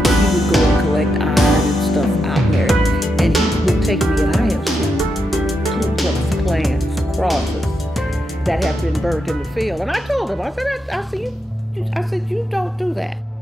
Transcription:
<<
  \new Staff \with { instrumentName = "Steel pan" } { \time 4/4 \key e \phrygian \tempo 4 = 91 b'2.~ b'8 r8 | b'4 a'4 g'4. a'8 | g'8 a'4. r2 | c''4 a'4 b'4 a'8 b'8~ |
b'2. r4 | }
  \new Staff \with { instrumentName = "Analog polysynth" } { \time 4/4 \key e \phrygian <b d' g'>8 r16 <b d' g'>8 r8. <b d' g'>8 r4. | r2 <d' e' g'>2~ | <d' e' g'>1 | <d' f' a'>2.~ <d' f' a'>8 <g' b' d''>8~ |
<g' b' d''>1 | }
  \new Staff \with { instrumentName = "Tine electric piano" } { \time 4/4 \key e \phrygian << { r1 | r1 | r2 r8 e''8 <d' g' g''>16 <e' b'>16 b''16 <a' d''>16~ | <a' d''>16 r2. r8. |
r4. d''8 f''16 g''16 a''8 g''16 b''16 a''8 | } \\ { <g d' f' b'>8 r16 <g d' f' b'>8 r8. <g d' f' b'>8 r4. | <g d' e' b'>16 r16 <g d' e' a'>8 r8 <g d' e' g'>4~ <g d' e' g'>16 r4 r16 | <g d' e' b'>16 r16 <g d' e' b'>8 r8 <g d' e' g'>8 r2 | <f c' d' a'>16 r16 <f c' d' e'>8 r8 <e f c' d' a'>4~ <e f c' d' a'>16 r8. <f b d' g'>8~ |
<f b d' g'>16 r16 <f b d' g'>8 r8 <f b d' g'>8 r8 <f b d' g'>4 r8 | } >> }
  \new Staff \with { instrumentName = "String machine" } { \clef bass \time 4/4 \key e \phrygian <f g b>1 | <e g d'>1~ | <e g d'>1 | <d f c'>2.~ <d f c'>8 <g b>8~ |
<g b>1 | }
  \new Staff \with { instrumentName = "Analog synth bass" } { \clef bass \time 4/4 \key e \phrygian a,,8 r16 a,,8 r8. a,,8 r4. | a,,8 r16 a,16 r16 a,,16 a,8 r16 a,,16 a,8 r16 g,16 f,,16 g,,16 | a,,8 r16 a,16 r16 b,16 r16 b,,16 b,,8 r8 g,,8 g,,8 | a,,8 r16 a,16 r16 a,,16 a,8 r16 a,,16 a,8 r16 f,16 a,,16 g,,16 |
a,,8 r16 a,16 r16 b,,16 r16 b,,16 g,,8 r8 a,,8 g,,8 | }
  \new DrumStaff \with { instrumentName = "Drums" } \drummode { \time 4/4 <cymc bd sn>8. <bd sn>16 r4 <cymc bd sn>4 tommh8 toml16 tomfh16 | <hh bd>16 hh16 hh16 <hh bd>16 <hh sn>16 hh16 <hh bd>16 hh16 <hh bd>16 hh16 <hh bd>16 hh16 <hh sn>16 hh16 hh16 hh16 | hh16 hh16 hh16 hh16 <hh sn>16 hh16 <hh bd>16 hh16 <hh bd>16 hh16 <hh bd>16 hh16 <hh sn>16 hh16 <hh bd>16 hh16 | <hh bd>16 hh16 hh16 <hh bd>16 <hh sn>16 hh16 <hh bd>16 hh16 <hh bd>16 hh16 <hh bd>16 hh16 <hh sn>16 hh16 <hh bd>16 hh16 |
hh16 hh16 hh16 hh16 <hh sn>16 hh16 <hh bd>16 hh16 <hh bd>16 hh16 <hh bd>16 hh16 <hh sn>16 hh16 <hh toml>16 <hh tomfh>16 | }
>>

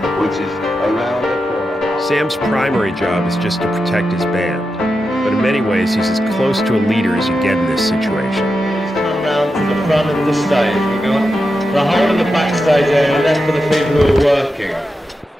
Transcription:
<<
  \new Staff \with { instrumentName = "Grand piano" } { \time 4/4 \key g \dorian \tempo 4 = 101 <d' g' bes'>4 <d' g' c''>4 <d' g' bes'>4 <d' g' bes'>4 | <d' f' a'>4 <d' f' a'>4 <d' f' a'>4 <d' f' a'>4 | <c' e' a'>4 <c' e' g'>4 <c' e' a'>4 <c' e' a'>4 | <c' e' c''>4 <c' e' a'>4 <c' e' a'>4 <c' e' a'>4 |
<bes d' g'>4 <bes d' g'>4 <bes d' g'>4 <bes d' g'>4 | <b des' dis' a'>4 <b dis' a'>4 <b dis' a'>4 <b dis' a'>4 | }
  \new Staff \with { instrumentName = "Grand piano" } { \clef bass \time 4/4 \key g \dorian <g, d>1 | <d, a,>1 | <c, g,>1 | <c, g,>1 |
<g, d>1 | <b, fis>1 | }
  \new Staff \with { instrumentName = "Cello" } { \clef bass \time 4/4 \key g \dorian r1 | a8 g8 f4 f4. r8 | a8 c'8 a8 a4 g8 a8 bes8 | c'4 a8 g2 r8 |
g8 e8 d8 g8 g8 a8 g8. r16 | a8 fis8 e8 dis8 dis4. r8 | }
  \new DrumStaff \with { instrumentName = "Drums" } \drummode { \time 4/4 r4 r4 r4 r4 | r4 r4 r4 r4 | r4 r4 r4 r4 | r4 r4 r4 r4 |
r4 r4 r4 r4 | r4 r4 r4 sn16 tommh16 toml16 tomfh16 | }
>>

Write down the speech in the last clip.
which is around the corner. Sam's primary job is just to protect his band, but in many ways, he's as close to a leader as you get in this situation. Please come round to the front of the stage. We've got the whole of the backstage area left for the people who are working.